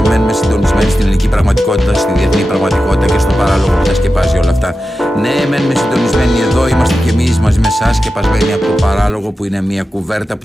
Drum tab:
CC |----------------|----------------|x---------------|
HH |x-x-xxx-x-x-x-x-|x-o-x-xx--------|x-x-xxx-x-x-x-x-|
SD |----o----o-ooo--|-o--o-------oooo|----o----o-ooo--|
BD |o-oo---o------o-|o-oo--o---------|o-oo---o------o-|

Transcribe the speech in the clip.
Μένουμε συντονισμένοι στην ελληνική πραγματικότητα στη διεθνή πραγματικότητα και στο παράλογο που τα σκεπάζει όλα αυτά. Ναι μένουμε συντονισμένοι εδώ. Είμαστε και εμείς μαζί με εσάς σκεπασμένοι από το παράλογο που είναι μια κουβέρτα που